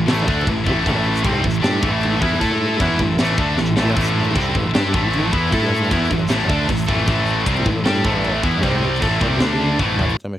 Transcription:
Already playing: A4 E5 C6 E6
0.06 A1 A2 E3 A3, snare, crash
0.25 D2 D3 A3 D4, kick
0.47 A1 A2 E3, kick, crash
0.64 A1 A2 E3 A3, kick
0.84 A1 A2 E3 A3, kick, crash
1.22 C2 C3 G3 C4, kick, crash
1.42 A1 A2 E3, kick
1.60 G3 D4 G4, crash
1.64 G2, snare
1.81 A1 A2 E3 A3, kick
2.03 crash
2.20 E2 E3 B3 E4, kick
2.40 A2 A3 E4 A4, kick, crash
2.80 E2 E3 B3 E4, kick, crash
2.99 A1 A2 E3, kick
3.18 A1 A2 E3 A3, snare, crash
3.38 D2 D3 A3 D4, kick
3.58 A1 A2 E3, snare
3.76 A1 A2 E3 A3, snare
3.96 A1 A2 E3 A3, kick, crash
4.34 C2 C3 G3 C4, kick, crash
4.55 A1 A2 E3, kick
4.74 G2 G3 D4 G4, snare, crash
4.92 A1 A2 E3 A3, kick
5.13 crash
5.32 E2 E3 B3 E4, kick
5.51 A2 A3 E4 A4, kick, crash
5.90 E2 E3 B3 E4, kick, crash
6.11 A1 A2 E3, kick
6.29 A1 A2 E3 A3, snare, crash
6.49 D2 D3 A3 D4, kick
6.68 A1 A2 E3, kick, crash
6.88 A1 A2 E3 A3, kick
7.07 A1 A2 E3 A3, kick, crash
7.46 C2 C3 G3 C4, kick, crash
7.66 A1 A2 E3, kick
7.84 G2 G3 D4 G4, snare, crash
8.04 A1 A2 E3 A3, kick
8.24 crash
8.42 E2 E3 B3 E4, kick
8.63 C2 C3 G3 C4 G4 C5 C6 G6, kick, crash
9.01 A1 A2 E3 A3 A4 E5 E6, kick, crash
9.19 C2 C3 G3 C4, kick
9.38 D2 D3 A3 D4 A5 D6, snare, crash
9.77 A1 A2 E3 A3 A4 C5 E5 C6, kick
9.99 floor tom

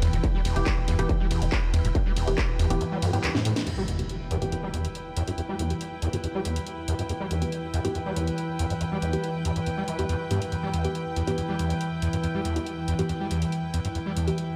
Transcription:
Already playing: E3 E4 B4 G5
0.02 E2, open hi-hat, ride
0.13 E1 F#2, closed hi-hat
0.24 E2, kick, closed hi-hat
0.35 G3
0.45 E1 E2, open hi-hat, ride
0.56 E1 D2 E3 B3 G4, closed hi-hat
0.66 kick, clap, closed hi-hat
0.77 E1
0.88 E2, open hi-hat, ride
0.99 E1 F#2 E3 B3 G4, closed hi-hat
1.09 E2, kick, closed hi-hat
1.20 G3
1.31 E1 E2, open hi-hat, ride
1.42 E1 D2, closed hi-hat
1.52 kick, clap, closed hi-hat
1.74 E2, open hi-hat, ride
1.85 E1 F#2, closed hi-hat
1.95 E2, kick, closed hi-hat
2.06 G3
2.16 E1 E2, open hi-hat, ride
2.27 E1 D2 E3 B3 G4, open hi-hat
2.38 kick, clap, closed hi-hat
2.49 E1
2.59 E2, open hi-hat, ride
2.70 E1 F#2 E3 B3 G4, closed hi-hat
2.81 E2, closed hi-hat
2.92 G3
3.02 F#2, open hi-hat, ride
3.13 G2 E3 B3 G4, closed hi-hat
3.24 D2, clap, closed hi-hat
3.35 A2, snare
3.45 A2, open hi-hat, ride
3.56 snare, closed hi-hat
3.66 E2 E3 E4, closed hi-hat, crash, impact
3.77 G3
3.83 B4
3.88 E2, closed hi-hat
3.99 D2 E3 B3 G4, closed hi-hat
4.08 G5, closed hi-hat
4.31 E2, closed hi-hat
4.42 F#2 E3 B3 G4, closed hi-hat
4.52 E2, closed hi-hat
4.63 G3
4.74 E2, closed hi-hat
4.85 D2, closed hi-hat
4.95 closed hi-hat
5.17 E2, closed hi-hat
5.28 F#2, closed hi-hat
5.38 E2, closed hi-hat
5.49 G3
5.59 E2, closed hi-hat
5.70 D2 E3 B3 G4, closed hi-hat
5.81 closed hi-hat
6.02 E2, closed hi-hat
6.13 F#2 E3 B3 G4, closed hi-hat
6.24 E2, closed hi-hat
6.35 G3
6.45 E2, closed hi-hat
6.56 D2, closed hi-hat
6.67 closed hi-hat
6.88 E2, closed hi-hat
6.99 F#2, closed hi-hat
7.09 E2, closed hi-hat
7.20 G3
7.31 E2, closed hi-hat
7.42 D2 E3 B3 G4, closed hi-hat
7.52 closed hi-hat
7.74 E2, closed hi-hat
7.85 F#2 E3 B3 G4, closed hi-hat
7.95 E2, closed hi-hat
8.06 G3
8.16 E2, closed hi-hat
8.27 D2, closed hi-hat
8.38 closed hi-hat
8.59 E2, closed hi-hat
8.70 F#2, closed hi-hat
8.81 E2, closed hi-hat
8.92 G3
9.02 E2, closed hi-hat
9.13 D2 E3 B3 G4, closed hi-hat
9.24 closed hi-hat
9.45 E2, closed hi-hat
9.56 F#2, closed hi-hat
9.66 E2, closed hi-hat
9.77 G3
9.88 E3, closed hi-hat
9.99 E2 E3 B3 G4, closed hi-hat
10.09 E2, closed hi-hat
10.31 G2 E3 B3 G4, closed hi-hat
10.42 closed hi-hat
10.52 E2, closed hi-hat
10.63 G3
10.74 E2, closed hi-hat
10.85 D2 E3 B3 G4, closed hi-hat
10.95 closed hi-hat
11.16 E2, closed hi-hat
11.27 F#2 E3 B3 G4, closed hi-hat
11.38 E2, closed hi-hat
11.49 G3
11.59 E2, closed hi-hat
11.70 D2, closed hi-hat
11.81 closed hi-hat
12.02 E2, closed hi-hat
12.13 F#2, closed hi-hat
12.24 E2, closed hi-hat
12.35 G3
12.45 E2, closed hi-hat
12.56 D2 E3 B3 G4, closed hi-hat
12.66 closed hi-hat
12.88 E2, closed hi-hat
12.99 F#2 E3 B3 G4, closed hi-hat
13.09 E2, closed hi-hat
13.20 G3
13.31 E2, closed hi-hat
13.42 D2, closed hi-hat
13.52 closed hi-hat
13.74 E2, closed hi-hat
13.85 F#2, closed hi-hat
13.95 E2, closed hi-hat
14.06 G3
14.17 E2, closed hi-hat
14.27 D2 E3 B3 G4, closed hi-hat
14.38 closed hi-hat

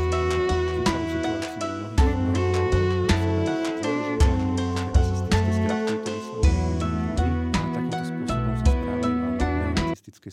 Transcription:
Already playing: E2 E3 F#3 B3 E4 F#4 B4 E5 F#5 B5
0.12 E5, clap, ride
0.31 clap
0.49 E2 F#3 B3 E4 F#4 F#5, ride
0.68 clap
0.86 E2 E3 F#3 B3 E4 F#4 B5, snare, clap, ride
1.23 F#5, ride
1.43 clap
1.61 B3 E4 F#4 E5, ride
1.98 F#2 F#3 A3 C4 F#4 A4, kick, clap, ride
2.06 D4
2.13 C4
2.35 F#4 C5, clap, ride
2.54 clap
2.72 F#2 A3 C4 F#4 A4 F#5, ride
2.91 clap
3.09 F#2 F#3 A3 C4 E4 F#4 A4 A5, snare, clap, ride
3.46 F#5, ride
3.65 clap
3.83 A3 C4 D4 F#4 A4 C5, ride
4.20 F#2 F#3 A3 C4 F#4 A4, kick, clap, ride
4.40 clap
4.57 C5, ride
4.77 clap
4.94 F#2 A3 C4 F#4 A4 F#5, kick, ride
5.31 F#2 F#3 A3 C4 F#4 A4 A5, snare, clap, ride
5.69 F#5, ride
5.88 clap
6.05 A3 C4 F#4 A4 C5, clap, ride
6.42 E2 E3 F#3 B3 E4 F#4 B4, kick, closed hi-hat, crash
6.80 A3 B3 E5, closed hi-hat
7.16 E2 F#3 B3 E4 F#4 F#5, closed hi-hat
7.53 E3 F#3 B3 E4 F#4 B5, snare, closed hi-hat
7.92 B3 E4 F#5, closed hi-hat
8.27 B1 A3 B3 E4 F#4 E5, closed hi-hat
8.65 E2 E3 F#3 B3 E4 F#4 B4, kick, closed hi-hat
9.03 B3 E5, closed hi-hat
9.39 E2 F#3 B3 D4 E4 F#4 F#5, closed hi-hat
9.76 E3 F#3 B3 E4 F#4 B5, snare, closed hi-hat

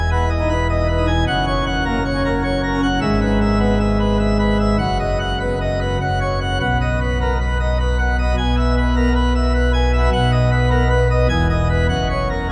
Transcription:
Already playing: E1 E2
0.12 B3 B4
0.30 D#5
0.40 D#4
0.49 B4
0.69 D#5
0.88 B4
0.98 D#4
1.07 G#5
1.27 F#1 F#2 F#5
1.47 C#5
1.66 F#5
1.85 A#3 A#4
2.05 C#5
2.15 C#4
2.25 A#4
2.43 C#5
2.63 A#4
2.74 C#4
2.83 F#5
3.01 G#1 G#2 E5
3.21 B4
3.41 E5
3.60 B3 B4
3.80 E5
3.99 B4
4.19 E5
4.39 B4
4.60 E5
4.79 F#1 F#2 F#5
5.00 D#5
5.20 F#5
5.40 B3 B4
5.61 D#5
5.81 B4
6.01 F#1 F#2 F#5
6.21 C#5
6.41 F#5
6.60 B1 B2 F#5
6.81 D#5
7.01 B4
7.21 B3 A#4
7.40 B4
7.60 D#5
7.80 B4
7.99 F#5
8.19 D#5
8.23 B3
8.38 B1 B2 G#5
8.57 E5
8.77 B4
8.96 B3 A#4
9.16 B4
9.35 E5
9.54 B4
9.73 G#5
9.93 E5
9.98 B3
10.13 B1 B2 F#5
10.32 D#5
10.52 B4
10.70 B3 A#4
10.90 B4
11.11 D#5
11.29 E1 E2 G#5
11.50 D#5
11.70 B4
11.89 F#1 F#2 F#5
12.10 C#5
12.30 A#4

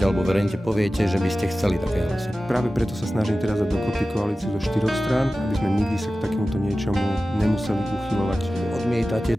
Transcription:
0.01 A#1 A#2 F3 G3 A3 D4, kick, closed hi-hat
0.25 A#1 G3, cross-stick, closed hi-hat
0.48 closed hi-hat
0.70 F3 A3 D4, kick, closed hi-hat
0.94 F2 F3, kick, cross-stick, closed hi-hat
1.17 F3 A#3 D4, closed hi-hat
1.40 closed hi-hat
1.63 A#1 G#3 A3 D4, kick, closed hi-hat
1.86 A#1 A#2 G#3, kick, cross-stick, closed hi-hat
2.09 A#1 F#3, closed hi-hat
2.33 F3, closed hi-hat
2.55 G#3 B3 D4, kick, cross-stick, closed hi-hat
2.79 F2 F3, kick, closed hi-hat
3.02 G#3 B3 D4, closed hi-hat
3.25 G#3, cross-stick, closed hi-hat
3.48 D2, kick, closed hi-hat
3.70 D#2 D#3 G3 A#3 D4 F4, kick, closed hi-hat
3.93 D#2 A#3, cross-stick, closed hi-hat
4.17 closed hi-hat
4.40 G3 D4 F4, kick, closed hi-hat
4.63 A#1 A#2 A3, kick, cross-stick, closed hi-hat
4.86 G3 D#4 F4, closed hi-hat
5.09 closed hi-hat
5.32 D#2 D#3 A3 C4 D4, kick, closed hi-hat
5.54 F2 C4, kick, cross-stick, closed hi-hat
5.78 F2 A#3, closed hi-hat
6.01 A3, closed hi-hat
6.24 D#3 A3 C4, kick, cross-stick, closed hi-hat
6.47 C2 C3, kick, closed hi-hat
6.70 A3 D#4 F#4, closed hi-hat
6.94 F2 C4, cross-stick, closed hi-hat
7.17 F2, kick, closed hi-hat
7.40 A#1 A#2 F3 A3 D4, kick, closed hi-hat
7.64 A#1 C4, cross-stick, closed hi-hat
7.86 closed hi-hat
8.09 F3 A3 D4, kick, closed hi-hat
8.32 F2 A#3, kick, cross-stick, closed hi-hat
8.55 F3 D4, closed hi-hat
8.79 closed hi-hat
9.02 D#2 F3 C4 D#4, kick, closed hi-hat
9.24 G#1 G#2, kick, cross-stick, closed hi-hat
9.29 G#3

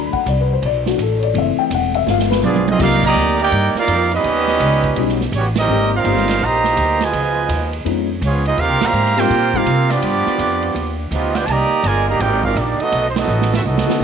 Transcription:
Already playing: D2 F#3 A3 D4 B5
0.13 F#5, muted upright bass stroke, kick
0.26 C2 D5, kick, hi-hat pedal, ride
0.41 B4
0.53 C5
0.62 B1 D5, kick, ride
0.86 F#3 A3 D4 F#4, snare
0.98 A1, kick, hi-hat pedal, ride
1.02 A4
1.18 C#5
1.23 D5, ride
1.34 F#1 E3 A3 C4, kick, ride
1.38 E5
1.57 G5, muted upright bass stroke
1.70 E1, kick, hi-hat pedal, ride
1.75 F#5
1.94 E5, ride
2.07 G1 F3 G#3 B3 F5, snare
2.19 snare
2.30 B4, snare
2.43 B1 F3 B3 D4 F4 G#4 D5, hi-hat pedal, high tom
2.56 high tom
2.67 C4 D#4 F4 G#4 D#5, high tom
2.78 C2 F3 G3 A#3 C4 D#4 F4 G4 A#4 D5 E5 F5, kick, crash
3.03 D#3 G3 A#3 G4 D5 D#5 A#5, kick, crash
3.15 D2, hi-hat pedal
3.39 A#3 D#4 G4 A#4 D5 G5, ride
3.52 G2, kick, ride
3.74 G3 A#3 F4, muted upright bass stroke, snare
3.79 D#4 A#4 D5 F5
3.87 F2, kick, hi-hat pedal, ride
4.11 G3 B3 D#4 B4 D#5, ride
4.16 C#4 G4
4.24 D#2, kick, ride
4.47 snare
4.60 C#2, kick, hi-hat pedal, ride
4.83 kick, ride
4.96 B1 G3 B3 C#4 D#4 F#4, kick, ride
5.08 snare
5.21 snare
5.32 A1 C#3 G3 B3 C#4 C#5, kick, hi-hat pedal, ride
5.36 F#4 G4
5.55 G3 C4 D#4 G4 A#4 D#5, snare, ride
5.68 G#1 G#3 A#3 C4 D#4 G4
5.94 G3 C4 D#4 F4 A#4 C5 F5
6.04 G1 G#3 A#3 C4 D#4 G4, kick, hi-hat pedal, ride
6.17 snare
6.28 snare, ride
6.40 A#1 D#3 G3 A#3 G4 C5 D#5 A#5, kick
6.64 snare
6.76 D2, kick, hi-hat pedal, ride
7.00 B2 F3 G#3 F4 B4 D#5 G#5, snare, ride
7.13 C#2, kick, ride
7.49 D#2, kick, hi-hat pedal, ride
7.73 ride
7.84 F2 G#3 B3 C#4 D#4 F4, kick, ride
8.21 C#2 F3 G#3 C#4, kick, hi-hat pedal, ride
8.25 B3 F4 G#4 C#5
8.45 G#3 B3 D#4 F4 G#4 D#5, ride
8.57 D#2 A#3 C4 F4 G4 A#4 F5, kick, ride
8.69 C2
8.81 A#1 C3 G3 A#3 G4 C5, snare, ride
8.85 F5 A#5
8.93 G#2, hi-hat pedal
9.06 snare
9.16 G3 A#3 C4 D#4 F4 G4 A#4 C5 G5, snare, ride
9.30 A#2, kick, ride
9.53 G3 A#3 C4 D#4 F4 G4 A#4 F5, kick
9.66 C3, kick, hi-hat pedal, ride
9.90 F3 B3 D4 F4 G4 D5, snare, ride
10.02 G2, kick, ride
10.26 muted upright bass stroke, snare
10.38 F2, kick, hi-hat pedal, ride
10.63 ride
10.75 D#2, kick, ride
11.11 D2 F3 B3 D#4 F4 G4 D#5, kick, hi-hat pedal, ride
11.34 B3 D4 F4 G4 B4 D5 G5, snare, ride
11.45 C2 D#3 G3 A#3 A5, kick, ride
11.50 G4 D5 D#5 A#5
11.70 muted upright bass stroke
11.83 G1 G#3 F4 A#4 D5 G#5, kick, hi-hat pedal, ride
12.07 D#3 G3 A#3 G4 D5 D#5 A#5
12.19 G#1 A#3 D#4 G4 A#4 D5 G5, kick, ride
12.43 G3 A#3 D#4 F4 A#4 D5 F5, kick
12.56 A#1 G3 A#3 D4 D#4 G4 D5, kick, hi-hat pedal, ride
12.79 F#3 A3 B3 D#4 F#4 A4 D#5, muted upright bass stroke, ride
12.92 B1, kick, ride
13.09 C5
13.16 F#3 A3 B3 D#4 F#4 A4 D#5, snare, ride
13.28 A1, hi-hat pedal
13.42 snare
13.52 C4 E4 F#4 A4 E5, snare
13.63 C2 F#3 A3 B3 D#4 F#4 A4 D#5, mid tom
13.78 snare
13.87 F#3 A3 B3 D#4 F#4, muted upright bass stroke, snare
14.00 B1

